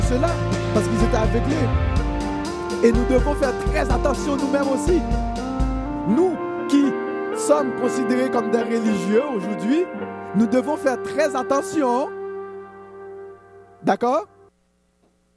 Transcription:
<<
  \new Staff \with { instrumentName = "Duduk" } { \time 4/4 \key g \minor \tempo 4 = 122 f'2. c'4 | d'4 f'4 g'4 g'4 | f'8 f'8 d'4 bes4 c'4 | d'4 f'4 g'4 a'8 g'8~ |
g'2. r4 | g'1~ | g'1 | }
  \new Staff \with { instrumentName = "Upright piano" } { \time 4/4 \key g \minor <c' f' d''>8 <c' f' d''>8 <c' f' d''>8 <c' f' d''>8 <c' f' g'>8 <c' f' d''>8 <c' f' d''>8 <c' f' a'>8 | <g f' bes'>8 <g f' g'>8 <g f' a'>8 <g f' bes'>8 <g f' g'>8 <g f' bes'>8 <g f' bes'>8 <g f' bes'>8 | <g f' bes'>8 <g f' a'>8 <g f' bes'>8 <g f' a'>8 <g f' bes'>8 <g f' bes'>8 <g f' bes'>8 <bes ees' c''>8~ | <bes ees' c''>8 <bes ees' f'>8 <bes ees' c''>8 <bes ees' c''>8 <bes ees' c''>8 <bes ees' c''>8 <bes ees' bes'>8 <bes ees' c''>8 |
<bes ees' c''>8 <bes ees' c''>8 <bes ees' c''>8 <bes ees' bes'>8 <bes ees' c''>8 <bes ees' c''>8 <bes ees' c''>8 <bes ees' c''>8 | <g f' bes'>1~ | <g f' bes'>1 | }
  \new Staff \with { instrumentName = "Upright piano" } { \clef bass \time 4/4 \key g \minor a,4 r2. | <g,, g,>1 | <g,, g,>2.~ <g,, g,>8 <c, c>8~ | <c, c>2.~ <c, c>8 <c, c>8~ |
<c, c>2.~ <c, c>8 r8 | g,1~ | g,1 | }
  \new Staff \with { instrumentName = "Overdriven electric guitar" } { \time 4/4 \key g \minor <a, d f c' d' a'>4 <f c' d' a'>8 <f c' d' a'>8 <a, d f c' d' a'>4 <f c' d' a'>4 | r1 | r1 | r1 |
r1 | r1 | r1 | }
  \new Staff \with { instrumentName = "Picked electric bass" } { \clef bass \time 4/4 \key g \minor a,,8. a,,8. a,,4 a,,4 f,,8 | r1 | r1 | r1 |
r1 | r1 | r1 | }
  \new DrumStaff \with { instrumentName = "Drums" } \drummode { \time 4/4 <hh bd>8 hh8 <hh sn>8 <hh sn>8 <hh bd>8 <hh bd>8 sn16 tommh16 toml16 tomfh16 | <hh bd>8 hh8 hh8 hh8 <hh bd>8 <hh bd>8 hh8 <hh bd>8 | <hh bd>8 hh8 hh8 hh8 <hh bd>8 <hh bd>8 hh8 <hh bd>8 | r4 r4 r4 r4 |
r4 r4 r4 r4 | r4 r4 r4 r4 | r4 r4 r4 r4 | }
>>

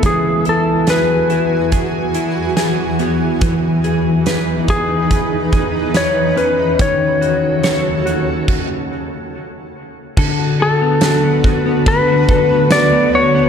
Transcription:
<<
  \new Staff \with { instrumentName = "Electric slide guitar" } { \time 4/4 \key cis \minor \tempo 4 = 71 gis'8 a'8 b'4 r2 | r4. gis'4. cis''8 b'8 | cis''2 r2 | \key d \lydian r8 a'4. b'4 d''8 cis''8 | }
  \new Staff \with { instrumentName = "Clean electric guitar" } { \time 4/4 \key cis \minor e8 e'8 gis'8 e'8 gis'8 e'8 gis'8 b8 | e8 gis'8 b'8 gis'8 b'8 gis'8 b'8 cis'8 | dis8 fis'8 cis''8 fis'8 r2 | \key d \lydian <d a'>16 fis'16 a'16 b16 fis'16 b16 fis'16 b16 <d a'>16 fis'16 a'16 b16 fis'16 b16 fis'16 b16 | }
  \new Staff \with { instrumentName = "Ambient pad" } { \time 4/4 \key cis \minor << { <fis' gis''>1 | <dis' b'>1 | <fis' a'>2 r2 | \key d \lydian <fis' b'>1 | } \\ { <e, e>1~ | <e, e>1 | <dis, cis>2 r2 | <d, d>1 | } >> }
  \new DrumStaff \with { instrumentName = "Drums" } \drummode { \time 4/4 <hh bd>8 hh8 <hh sn>8 hh8 <hh bd>8 hh8 <hh sn>8 hh8 | <hh bd>8 hh8 <hh sn>8 <hh bd>8 <hh bd>8 <hh bd>8 <hh sn>8 hh8 | <hh bd>8 hh8 <hh sn>8 hh8 <cymc bd>4 r4 | <cymc bd>4 <cymr sn tamb>8 bd8 <bd cymr>8 bd8 <cymr sn tamb>4 | }
>>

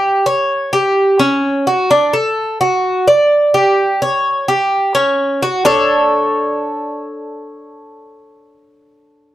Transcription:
\new Staff \with { instrumentName = "Cuban tres" } { \time 4/4 \key d \major \tempo 4 = 128 g'8 cis''4 g'4 cis'4 fis'8 | d'8 a'4 fis'4 d''4 g'8~ | g'8 cis''4 g'4 cis'4 fis'8 | <d' a' cis''>1~ |
<d' a' cis''>1 | }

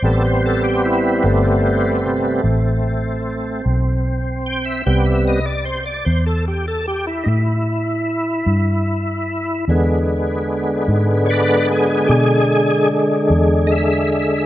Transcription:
<<
  \new Staff \with { instrumentName = "Tonewheel organ" } { \time 12/8 \key a \minor \tempo 4. = 50 a'16 c''16 a'16 g'16 e'8 a2. r4 g''16 e''16 | g''16 e''16 dis''16 d''16 c''16 d''16 c''16 a'16 g'16 a'16 g'16 e'16 <dis' e'>2. | r2 <b' cis'' d''>8 <b gis'>8 <g' gis'>4 r4 <dis'' e''>8 e''8 | }
  \new Staff \with { instrumentName = "Tonewheel organ" } { \clef bass \time 12/8 \key a \minor <g b c'>2~ <g b c'>8 <c g b>8 r2. | <c g b>8 r1 r4. | <d gis b>1. | }
  \new Staff \with { instrumentName = "Fingered electric bass" } { \clef bass \time 12/8 \key a \minor a,,4. g,,4. a,,4. b,,4. | c,4. e,4. a,4. g,4. | e,4. gis,4. b,4. e,4. | }
>>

